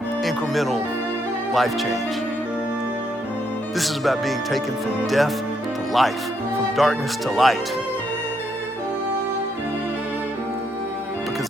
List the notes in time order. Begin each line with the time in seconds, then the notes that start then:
0.00 A#1 A#2 D4 D5
0.43 D#4 D#5
0.63 G4 G5
0.84 D4 F4 A#4 F5
1.26 G4 G5
1.66 A#1 A#2 D4 F4 F5
2.06 D#4 D#5
2.44 A#3 D4 F4 A#4 D5
2.84 G3
3.23 A1 A2 A3 C4 C5
3.63 D#4 D#5
4.03 F3 D4 D#4 F4 C5 D5
4.44 A3
4.83 A1 A2 C4 C5
5.04 D#4 D#5
5.24 D4 D5
5.62 C4 D#4 F4 C5 D#5
6.00 F4 F5
6.38 A#1 A#2 A#3 G4 G5
6.78 A4 A5
7.17 G3 D4 F4 A#4 D5 A#5
7.58 C5 C6
7.97 A#1 A#2 F3 A#4 A#5
8.35 A4
8.39 A5
8.76 G3 D4 F4 G4 D5 G5
9.17 F3
9.56 D2 D3 D4 F4 F5
9.96 A4 A5
10.35 A#3 D4 F4 G4 A#4 G5
10.76 G3
11.13 D2 D3 F4 F5